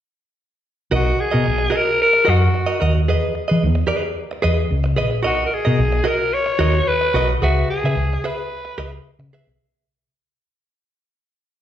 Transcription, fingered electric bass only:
0.92 1.11 B1 loud
1.34 1.43 B2 medium
1.47 1.66 B1 medium
2.28 2.47 F#2 medium
2.82 3.08 D#2 medium
3.08 3.28 E2 medium
3.51 3.65 E3 medium
3.63 3.83 E2 loud
4.44 4.64 E2 medium
4.71 4.98 C#2 medium
4.98 5.25 A#1 medium
5.25 5.45 B1 loud
5.67 5.76 B2 medium
5.79 5.99 B1 loud
6.59 6.80 D#2 medium
7.14 7.34 B1 medium
7.42 7.62 C#2 medium
7.84 7.93 C#3 medium
7.96 8.16 C#2 medium
8.78 8.98 C#2 medium
9.19 9.28 C#3 loud
9.47 9.56 B1 medium

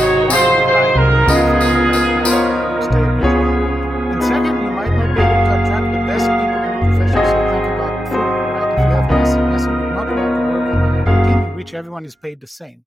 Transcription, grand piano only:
0.00 0.27 G#2 medium
0.00 0.25 C4 medium
0.00 0.25 F#4 medium
0.00 0.26 G#4 medium
0.00 0.26 D#5 medium
0.29 1.22 C4 medium
0.29 1.23 F#4 medium
0.29 1.24 G#4 medium
0.29 1.24 F5 medium
1.26 2.21 C#3 medium
1.26 2.20 B3 medium
1.26 2.20 F4 medium
1.26 2.21 A#4 medium
1.26 2.21 D#5 medium
2.23 3.17 B3 medium
2.23 3.18 F4 medium
2.23 3.18 A#4 medium
2.23 2.32 C5 medium
2.33 3.22 C#5 medium
3.21 4.17 C#3 medium
3.21 4.15 B3 medium
3.21 4.15 F4 medium
3.21 4.16 G#4 medium
3.21 4.16 C#5 medium
4.19 5.13 B3 medium
4.19 4.27 D#4 soft
4.19 5.14 G#4 medium
4.19 5.14 B4 medium
4.27 5.16 F4 medium
5.16 6.10 A#3 medium
5.16 6.11 F#4 medium
5.16 6.11 G#4 medium
5.16 6.12 F5 medium
6.15 7.08 A#3 medium
6.15 7.09 F#4 medium
6.15 7.10 G#4 medium
6.15 7.10 F5 medium
7.13 8.08 G#2 medium
7.13 8.07 C4 medium
7.13 8.07 F#4 medium
7.13 8.08 G#4 medium
7.13 8.08 D#5 medium
8.11 9.05 C4 medium
8.11 9.05 F#4 medium
8.11 9.06 G#4 medium
8.11 8.44 C5 medium
8.45 8.60 C5 soft
8.62 8.77 D#5 medium
8.78 8.93 F#5 medium
8.95 9.25 G#5 medium
9.09 10.04 C#3 medium
9.09 10.03 B3 medium
9.09 10.03 F4 medium
9.09 10.04 A#4 medium
9.09 10.04 D#5 medium
10.07 11.01 B3 medium
10.07 11.01 F4 medium
10.07 11.02 A#4 medium
10.07 10.16 B4 medium
10.17 11.06 C#5 medium
11.07 11.37 F#2 medium
11.07 11.37 A#3 medium
11.07 11.37 F#4 medium
11.07 11.37 G#4 medium
11.07 11.37 F5 medium

